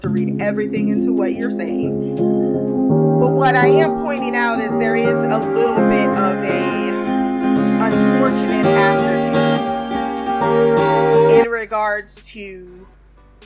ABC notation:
X:1
M:4/4
L:1/16
Q:"Swing 16ths" 1/4=84
K:Dblyd
V:1 name="Soft synth lead"
z16 | z16 | z16 | z8 z2 B6 |]
V:2 name="Steel-string acoustic guitar"
[D,A,CF]2 [D,A,CF]2 [D,A,CF] [A,CF]2 [A,CF]2 [A,CF] [D,A,CF]2 [D,A,CF]2 [D,A,CF] [A,CF] | [E,B,DG]2 [E,B,DG]2 [E,B,DG] [B,DG]2 [B,DG]2 [B,DG] [E,B,DG]2 [E,B,DG]2 [E,B,DG] [B,DG] | [D,A,CF]2 [D,A,CF]2 [D,A,CF] [A,CF]2 [A,CF]2 [A,CF] [D,A,CF]2 [D,A,CF]2 [D,A,CF] [A,CF] | [E,B,DG]2 [E,B,DG]2 [E,B,DG] [B,DG]2 [B,DG]2 [B,DG] [E,B,DG]2 [E,B,DG]2 [E,B,DG] [B,DG] |]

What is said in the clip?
to read everything into what you're saying. But what I am pointing out is there is a little bit of a unfortunate aftertaste in regards to